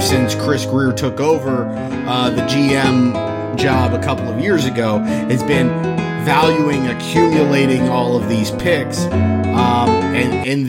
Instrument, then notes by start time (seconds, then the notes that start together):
nylon-string guitar
Already playing: G2 G#3
0.09 G#2 D#3 G#4
0.13 C4 D#4
0.42 C4
0.87 D#4
1.01 G#2
1.33 C4
1.47 A2
1.76 C3
1.90 C#3 G#3 B3 G#4
2.25 D#4
2.37 G#3 E4
2.69 G#4
2.83 G#2 G#4
3.14 E4
3.27 D#3
3.58 E3 F#4
3.72 F#2 F#3 G#3 E4
4.02 G#3
4.18 G#2
4.50 A2
4.62 B2
4.94 A3
5.07 D#3 D4
5.39 A4
5.52 E3 G#3 B3 D#4 B4
5.84 F#4
5.97 G#3 G#4
6.29 B4
6.42 B2 B4
6.73 G#4
6.87 G#3
7.16 A4
7.32 C#3 F3 B3 D4 G#4
7.63 B3
7.78 F3 D4
8.21 G#2
8.52 B3
8.66 D3
8.96 F3
9.11 F#2 F#3 A3 E4 F#4
9.44 F#4
9.56 F#3 G#4
9.87 A4
10.01 C#3 A4
10.32 F#4